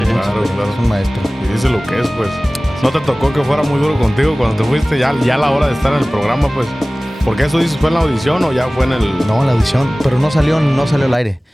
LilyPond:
<<
  \new Staff \with { instrumentName = "Trumpet" } { \time 4/4 \key c \minor \tempo 4 = 151 c''8 bes'4. r2 | f''8 ees''4 ees''8 d''4 c''8 a'8 | g'4 bes'8 aes'4 r4. | bes'8 bes'4 g'4 f'8 d''4 |
c''8 bes'8 bes'4 r2 | a'8 a'4 g'8 f'8 a'4 a'8 | g'8 bes'8 aes'8 c''8 d''4. r8 | }
  \new Staff \with { instrumentName = "Overdriven electric guitar" } { \clef bass \time 4/4 \key c \minor <c g c' ees'>8 <c g c' ees'>8 <c g c' ees'>8 <c g c' ees'>8 <c g c' ees'>8 <c g c' ees'>8 <c g c' ees'>8 <c g c' ees'>8 | <f, c ees a ees'>8 <f, c ees a ees'>8 <f, c ees a ees'>8 <f, c ees a ees'>8 <f, c ees a ees'>8 <f, c ees a ees'>8 <f, c ees a ees'>8 <f, c ees a ees'>8 | <aes, ees aes c' ees'>8 <aes, ees aes c' ees'>8 <aes, ees aes c' ees'>8 <aes, ees aes c' ees'>8 <aes, ees aes c' ees'>8 <aes, ees aes c' ees'>8 <aes, ees aes c' ees'>8 <aes, ees aes c' ees'>8 | <ees g bes ees'>8 <ees g bes ees'>8 <ees g bes ees'>8 <ees g bes ees'>8 <ees g bes ees'>8 <ees g bes ees'>8 <ees g bes ees'>8 <ees g bes ees'>8 |
<c g c' ees'>8 <c g c' ees'>8 <c g c' ees'>8 <c g c' ees'>8 <c g c' ees'>8 <c g c' ees'>8 <c g c' ees'>8 <c g c' ees'>8 | <f, c ees a ees'>8 <f, c ees a ees'>8 <f, c ees a ees'>8 <f, c ees a ees'>8 <f, c ees a ees'>8 <f, c ees a ees'>8 <f, c ees a ees'>8 <f, c ees a ees'>8 | <aes, ees aes c' ees'>8 <aes, ees aes c' ees'>8 <aes, ees aes c' ees'>8 <aes, ees aes c' ees'>8 <bes, f aes d'>8 <bes, f aes d'>8 <bes, f aes d'>8 <bes, f aes d'>8 | }
  \new Staff \with { instrumentName = "Picked electric bass" } { \clef bass \time 4/4 \key c \minor c,8 c,8 c,4 c,8 c,8 c,8 g,8 | f,,8 f,,8 f,,8 f,,8 f,,8 f,,8 f,,8 g,,8 | aes,,8 aes,,8 aes,,4 aes,,8 aes,,8 aes,,8 d,8 | ees,8 ees,8 ees,8 ees,8 ees,8 ees,8 ees,8 bes,,8 |
c,8 c,8 c,4 c,8 c,8 c,8 ees,8 | f,,8 f,,8 f,,8 f,,8 f,,8 f,,8 f,,8 g,,8 | aes,,8 aes,,8 c,4 bes,,8 bes,,8 bes,,8 f,8 | }
  \new DrumStaff \with { instrumentName = "Drums" } \drummode { \time 4/4 <hh bd>8 hh8 <hh sn>8 hh8 <hh bd>16 sn16 <hh bd>8 <hh sn>8 <hh bd>8 | <hh bd>8 hh8 <hh sn>8 hh8 <hh bd>8 <hh bd>8 <hh sn>8 hh8 | <hh bd>8 hh8 <hh sn>8 hh8 <hh bd>8 <hh bd>8 bd8 sn8 | <hh bd>8 hh8 <hh sn>8 hh8 <hh bd>8 <hh bd>8 <hh sn>8 hh8 |
<hh bd>8 hh8 <hh sn>8 hh8 <hh bd>8 <hh bd>8 <hh sn>8 <hh bd>8 | <hh bd>8 hh8 <hh sn>8 hh16 sn16 <hh bd>16 sn16 <hh bd>8 <hh sn>8 hh8 | <hh bd>8 hh8 <hh sn>8 hh8 <bd sn>4 toml8 tomfh8 | }
>>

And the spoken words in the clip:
Sí. mucha Claro, experiencia. claro. Es un maestro. Y dice lo que es, pues. Así ¿No te tocó que fuera muy duro contigo cuando te fuiste? Ya, ya a la hora de estar en el programa, pues. Porque eso dices, ¿fue en la audición o ya fue en el...? No, en la audición, pero no salió, no salió al aire.